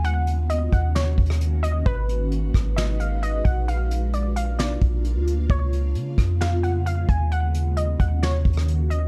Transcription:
Already playing: D#2
0.04 D#3 A#3 C#4 F#4 F#5, closed hi-hat
0.27 closed hi-hat
0.49 D#5, closed hi-hat
0.72 D#2 F#5, kick, closed hi-hat
0.95 C#5, snare, closed hi-hat
1.18 D#2, kick, closed hi-hat
1.25 closed hi-hat
1.30 cross-stick, closed hi-hat
1.41 closed hi-hat
1.63 D#5, closed hi-hat
1.86 G#1 G#3 D#4 F#4 B4, kick, closed hi-hat
2.09 closed hi-hat
2.31 closed hi-hat
2.54 G#1, kick, cross-stick, closed hi-hat
2.76 D#5, snare, closed hi-hat
3.00 F5, closed hi-hat
3.23 D#5, closed hi-hat
3.45 A#1 F#5, kick, closed hi-hat
3.68 A#3 D4 F4 F5, closed hi-hat
3.91 closed hi-hat
4.13 D5, closed hi-hat
4.36 F5, closed hi-hat
4.59 D5, snare, closed hi-hat
4.82 A#1, kick, closed hi-hat
5.04 closed hi-hat
5.16 D2
5.27 closed hi-hat
5.50 C#2 C#3 G#3 B3 C#5, kick, closed hi-hat
5.73 closed hi-hat
5.95 C#3, closed hi-hat
6.18 F2, kick, cross-stick, closed hi-hat
6.41 F5, snare, closed hi-hat
6.63 F#5, closed hi-hat
6.86 F5, closed hi-hat
7.09 D#2 G#5, kick, closed hi-hat
7.32 D#3 A#3 C#4 F#4 F#5, closed hi-hat
7.54 closed hi-hat
7.77 D#5, closed hi-hat
8.00 D#2 F#5, kick, closed hi-hat
8.22 C#5, snare, closed hi-hat
8.45 D#2, kick, closed hi-hat
8.53 closed hi-hat
8.57 cross-stick, closed hi-hat
8.68 closed hi-hat
8.90 D#5, closed hi-hat

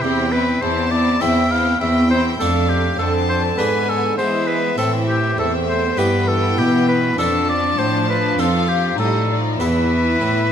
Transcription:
0.02 E2 C4 E4 G4 G5
0.32 C4 E4 B4
0.62 E2 C4 E4 C5 A5
0.91 C4 E4 D5
1.21 E2 C4 E4 E5 G5
1.51 C4 E4 F5
1.81 E2 C4 E4 E5 G5
2.10 C4 E4 C5
2.39 F2 A3 D4 F4 A4 F5
2.69 G4
2.99 F2 D3 C4 A4 A5
3.29 C5
3.58 G#2 B3 D4 E4 B4 G#5
3.89 A4
4.17 E3 G#3 B3 C5 E5
4.48 B4
4.78 A2 E3 C4 E4 A4
5.08 G4
5.38 E2 A3 C4 A4 E5
5.69 C5
5.97 G2 E3 B3 E4 G4 B4 G5
6.27 A4
6.58 B2 G4
6.88 B4
7.18 F2 F3 D4 F4 A4 A5
7.49 D5
7.78 A2 C5
8.09 B4
8.38 F2 D#4 F4 A4 F5
8.68 G4
8.98 A2 G3 D#4 A4 D#5
9.29 F3 D5
9.58 E2 E3 B3 E4 A4 B4 E5
10.21 A2

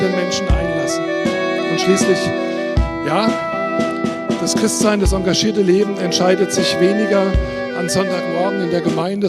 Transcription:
Already playing: G3 B3 D4 G4
0.13 C#5
0.49 E3 F#4 D5, kick, closed hi-hat
0.89 E5
1.07 D5
1.24 G3 B3 E4 C#5, snare, closed hi-hat
1.59 E5
1.63 D5
1.79 E5 F#5
2.00 G3 B3 E4 D5, snare, closed hi-hat
2.38 C#5
2.58 D5
2.76 E3 E4 E5, kick, snare
3.28 snare
3.51 G3 B3 E4 G4
3.79 snare
4.04 snare
4.28 G3 B3 E4, snare
4.55 snare
4.81 snare
4.98 A#4
5.02 E3 G4, kick, closed hi-hat
5.79 G3 B3 E4 G4, closed hi-hat
5.99 A#4
6.18 B4
6.57 G3 B3 E4 C#5, snare, closed hi-hat
6.93 D5
7.12 C#5
7.33 B2, kick, closed hi-hat
7.70 B4
7.88 D5
8.08 G3 B3 E4 C#5, closed hi-hat
8.44 B4
8.65 A#4
8.84 G3 B3 E4 G4
8.88 snare, closed hi-hat

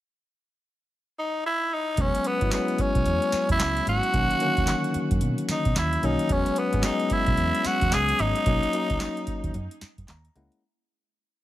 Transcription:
1.19 D#4
1.46 E4
1.73 D#4
1.97 E1 F#3 G#3 B3 C#4, kick, closed hi-hat
2.15 closed hi-hat
2.24 B3, closed hi-hat
2.41 G#1 F#3 G#3 B3 E4, kick, closed hi-hat
2.52 F#3 G#3 B3 C#4, snare, clap, closed hi-hat
2.68 closed hi-hat
2.78 C#4, muted fingered electric bass stroke, kick, closed hi-hat
2.95 B1, kick, closed hi-hat
3.05 E2, closed hi-hat
3.22 closed hi-hat
3.32 muted fingered electric bass stroke, snare, closed hi-hat
3.49 E2 E4, kick, closed hi-hat
3.60 C#2, snare, clap, closed hi-hat
3.77 closed hi-hat
3.87 G#1 F#4, closed hi-hat
4.03 closed hi-hat
4.14 B1 D#3 F#3 A#3 C#4, kick, closed hi-hat
4.31 closed hi-hat
4.40 D3 F#3 A#3 C#4, closed hi-hat
4.47 D#3
4.57 D#2, kick, closed hi-hat
4.67 snare, clap, closed hi-hat
4.84 closed hi-hat
4.94 muted fingered electric bass stroke, closed hi-hat
5.11 F#2, kick, closed hi-hat
5.21 B2, closed hi-hat
5.38 closed hi-hat
5.49 D#4, muted fingered electric bass stroke, snare, closed hi-hat
5.65 B2, kick, closed hi-hat
5.76 D#2 E4, snare, clap, closed hi-hat
5.93 closed hi-hat
6.03 B1 D#3 F#3 A#3 C#4 D#4, closed hi-hat
6.19 closed hi-hat
6.29 E1 F#3 G#3 B3 C#4, kick, closed hi-hat
6.46 closed hi-hat
6.56 B3, closed hi-hat
6.73 G#1 F#3 G#3 B3 C#4, kick, closed hi-hat
6.83 F#3 G#3 B3 C#4 D#4, snare, clap, closed hi-hat
7.00 closed hi-hat
7.10 E4, muted fingered electric bass stroke, kick, closed hi-hat
7.26 B1, kick, closed hi-hat
7.37 E2, closed hi-hat
7.55 closed hi-hat
7.64 F#4, muted fingered electric bass stroke, snare, closed hi-hat
7.81 E2, kick, closed hi-hat
7.92 C#2 G#4, snare, clap, closed hi-hat
8.09 closed hi-hat
8.19 G#1 D#4, closed hi-hat
8.35 closed hi-hat
8.46 B1 F#3 A#3 C#4 D#4, kick, closed hi-hat
8.63 closed hi-hat
8.73 F#3 A#3 C#4 D#4, closed hi-hat
8.90 C#2, kick, closed hi-hat
9.00 snare, clap, closed hi-hat
9.17 closed hi-hat
9.27 muted fingered electric bass stroke, kick, closed hi-hat
9.44 D#2, kick, closed hi-hat
9.54 F#2, closed hi-hat
9.71 closed hi-hat
9.81 muted fingered electric bass stroke, snare, closed hi-hat
9.98 F#2, kick, closed hi-hat
10.08 D#2 A#5, snare, clap, closed hi-hat
10.25 closed hi-hat
10.36 C#2 G#3 A#3 C#4 E4 F#5, closed hi-hat
10.52 closed hi-hat

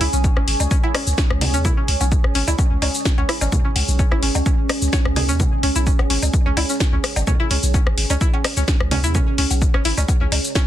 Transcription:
Already playing: C#4 G#4 G#5
0.01 C#2 E4, open hi-hat
0.13 B1 C#4, shaker
0.24 kick, cowbell, shaker
0.37 G#1 C#4, cross-stick
0.48 G#1, open hi-hat
0.60 C#2, low woodblock, shaker
0.71 C#4, kick, shaker
0.83 E4, cowbell
0.94 C#4, cross-stick, open hi-hat, low woodblock
1.07 C#2, shaker
1.18 C#4, kick, snare, shaker
1.30 C#2, cross-stick
1.41 open hi-hat, cowbell, low conga, low woodblock
1.54 E2 C#4, shaker
1.65 E4, kick, low conga, shaker
1.77 C#4
1.88 C#2, open hi-hat
2.01 B1 C#4, cowbell, shaker
2.12 kick, shaker
2.24 G#1, cross-stick
2.35 G#1 C#4, open hi-hat
2.48 C#2 E4, low woodblock, shaker
2.59 C#4, kick, cowbell, shaker
2.71 C#2
2.82 C#2 C#4, open hi-hat, low woodblock
2.94 shaker
3.05 kick, snare, shaker
3.18 C#2 C#4, cowbell
3.29 E4, cross-stick, open hi-hat
3.41 G#1 C#4, low woodblock, shaker
3.52 kick, low conga, shaker
3.65 C#4
3.76 C#2, open hi-hat, cowbell
3.88 B1, shaker
3.99 C#4, kick, shaker
4.11 G#1 E4, cross-stick
4.23 G#1 C#4, open hi-hat
4.35 C#2, cowbell, low woodblock, shaker
4.46 C#4, kick, shaker
4.69 cross-stick, open hi-hat, low woodblock
4.82 C#2, shaker
4.93 C#5, kick, snare, cowbell, shaker
5.05 C#2, cross-stick
5.16 G#4, open hi-hat, low conga, low woodblock
5.29 E2 C#4, shaker
5.40 kick, cowbell, low conga, shaker
5.63 C#2 C#4, open hi-hat
5.76 B1 E4, shaker
5.87 C#4, kick, shaker
5.99 G#1, cross-stick, cowbell
6.10 G#1 C#4, open hi-hat
6.23 C#2, low woodblock, shaker
6.33 kick, shaker
6.46 C#2 C#4
6.57 C#2 E4, open hi-hat, cowbell, low woodblock
6.69 C#4, shaker
6.80 kick, snare, shaker
6.93 C#2 C#4
7.04 cross-stick, open hi-hat
7.16 G#1, cowbell, low woodblock, shaker
7.27 C#4, kick, low conga, shaker
7.40 E4
7.51 C#2 C#4, open hi-hat
7.63 B1, shaker
7.74 C#4, kick, cowbell, shaker
7.87 G#1, cross-stick
7.98 G#1, open hi-hat
8.10 C#2 C#4, low woodblock, shaker
8.21 E4, kick, shaker
8.34 C#4, cowbell
8.44 cross-stick, open hi-hat, low woodblock
8.57 C#2 C#4, shaker
8.68 kick, snare, shaker
8.80 C#2, cross-stick
8.91 C#4, open hi-hat, cowbell, low conga, low woodblock
9.04 E2 E4, shaker
9.15 C#4, kick, low conga, shaker
9.38 C#2 C#4, open hi-hat
9.51 B1, cowbell, shaker
9.62 kick, shaker
9.74 G#1 C#4, cross-stick
9.85 G#1 E4, open hi-hat
9.98 C#2 C#4, low woodblock, shaker
10.08 kick, cowbell, shaker
10.21 C#2 C#4
10.32 C#2, open hi-hat, low woodblock
10.44 shaker
10.55 C#4, kick, snare, shaker

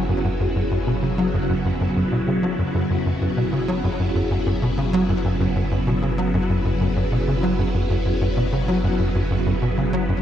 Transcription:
Already playing: F#1 C#3 F#3 B3 E4 G#4
0.09 F#2
0.24 F#2
0.40 F#2
0.56 F#2
0.71 F#2
0.87 B2
1.02 C#3
1.18 F#3
1.34 F#2
1.49 F#2
1.65 F#2
1.81 F#2
1.96 F#2
2.12 B2
2.27 C#3
2.43 F#3
2.59 F#1 F#2
2.74 F#2
2.90 F#2
3.06 F#2
3.21 F#2
3.37 B2
3.53 C#3
3.68 F#3
3.84 F#2
3.99 F#2
4.15 F#2
4.31 F#2
4.46 F#2
4.62 B2
4.78 C#3
4.93 F#3
5.09 F#2
5.24 F#2
5.40 F#2
5.56 F#2
5.71 F#2
5.87 B2
6.02 C#3
6.18 F#3
6.34 F#2
6.49 F#2
6.65 F#2
6.81 F#2
6.96 F#2
7.12 B2
7.27 C#3
7.43 F#3
7.59 F#2
7.74 F#2
7.90 F#2
8.05 F#2
8.21 F#2
8.37 B2
8.52 C#3
8.68 F#3
8.84 F#2
8.99 F#2
9.15 F#2
9.31 F#2
9.46 F#2
9.62 B2
9.77 C#3
9.93 F#3
10.09 F#2

